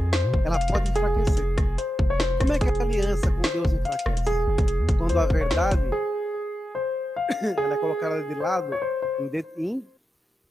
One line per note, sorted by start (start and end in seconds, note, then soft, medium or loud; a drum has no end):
0.00 0.25 F2 loud
0.13 0.52 C5 medium
0.13 snare loud
0.13 closed hi-hat medium
0.24 0.33 C3 loud
0.34 0.73 F1 loud
0.34 kick medium
0.54 0.93 F5 medium
0.54 closed hi-hat medium
0.61 closed hi-hat medium
0.68 closed hi-hat medium
0.75 1.15 F1 loud
0.75 cross-stick loud
0.86 closed hi-hat medium
0.96 1.74 G#4 loud
0.96 closed hi-hat medium
1.16 1.27 F1 loud
1.27 1.56 F1 loud
1.27 kick loud
1.27 closed hi-hat medium
1.37 closed hi-hat medium
1.58 1.77 F1 loud
1.58 kick medium
1.58 cross-stick medium
1.58 closed hi-hat medium
1.78 2.08 C5 medium
1.78 closed hi-hat medium
1.99 2.39 F1 loud
1.99 kick medium
2.10 2.18 C#5 medium
2.20 2.36 C5 medium
2.20 snare loud
2.40 2.60 E1 loud
2.40 2.57 C5 medium
2.40 kick loud
2.40 cross-stick loud
2.40 closed hi-hat medium
2.47 closed hi-hat medium
2.54 closed hi-hat medium
2.61 3.21 F1 loud
2.61 3.40 G#4 loud
2.61 kick loud
2.61 closed hi-hat medium
2.68 closed hi-hat medium
2.75 closed hi-hat soft
2.93 closed hi-hat medium
3.02 closed hi-hat medium
3.23 3.43 F1 loud
3.23 kick loud
3.23 cross-stick medium
3.23 closed hi-hat medium
3.44 3.83 C5 medium
3.44 snare loud
3.44 closed hi-hat medium
3.65 3.84 F1 loud
3.65 kick medium
3.85 4.24 F5 medium
3.85 closed hi-hat medium
3.92 closed hi-hat medium
3.99 closed hi-hat medium
4.06 4.46 E1 loud
4.06 cross-stick loud
4.17 closed hi-hat medium
4.27 5.05 G#4 loud
4.27 closed hi-hat medium
4.47 4.58 F1 loud
4.58 4.80 F1 loud
4.58 kick loud
4.58 closed hi-hat medium
4.68 closed hi-hat medium
4.79 4.88 F2 loud
4.89 5.11 F1 loud
4.89 kick medium
4.89 closed hi-hat medium
5.09 5.22 F2 loud
5.09 5.39 C5 medium
5.09 closed hi-hat medium
5.20 5.30 F1 loud
5.30 5.52 E1 loud
5.30 kick medium
5.41 5.49 C#5 medium
5.51 5.63 F2 loud
5.51 5.67 C5 medium
5.51 snare loud
5.62 5.71 E1 loud
5.71 5.91 F1 loud
5.71 5.88 C5 medium
5.71 kick loud
5.71 closed hi-hat medium
5.92 6.71 G#4 loud
6.75 7.14 C5 medium
7.16 7.55 F5 medium
7.58 8.36 G#4 loud
8.40 8.70 C5 medium
8.72 8.80 C#5 medium
8.82 8.98 C5 medium
9.02 9.19 C5 medium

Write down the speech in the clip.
Ela pode enfraquecer. Como é que a aliança com Deus enfraquece? Quando a verdade ela é colocada de lado em, em,